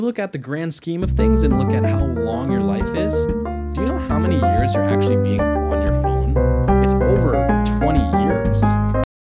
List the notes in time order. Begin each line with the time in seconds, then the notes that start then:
1.02 C2
1.18 A3 A4
1.50 G2 G3 G4
1.67 A3 A4
1.84 E4 E5
1.99 E2
2.16 A#3 A#4
2.32 E3 E4
2.49 G3 G4
2.80 D#2 A#3 A#4
2.97 D#4 D#5
3.13 A#3 A#4
3.29 D2
3.45 F4 F5
3.77 C4 C5
4.09 F2 A3 A4
4.26 C4 C5
4.42 F4 F5
4.58 G2
4.74 D4 D5
4.90 G3 G4
5.07 B3 B4
5.38 D2 D4 D5
5.55 G4 G5
5.71 D4 D5
5.87 C2
6.04 G4 G5
6.36 B2 B4 C5
6.68 C2 G3 G4 G5
7.00 B2 B4 C5
7.16 A#1
7.33 C#4 C#5 F5
7.49 G#3 G#4 G#5
7.81 C#4 C#5 F5
7.96 D#2
8.13 G3 G4 G5
8.29 A1 A#3 A#4 C#5
8.45 G#1
8.62 G#3 G#4 G#5
8.94 C4 C5 D#5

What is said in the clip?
look at the grand scheme of things and look at how long your life is, do you know how many years you're actually being on your phone? It's over 20 years.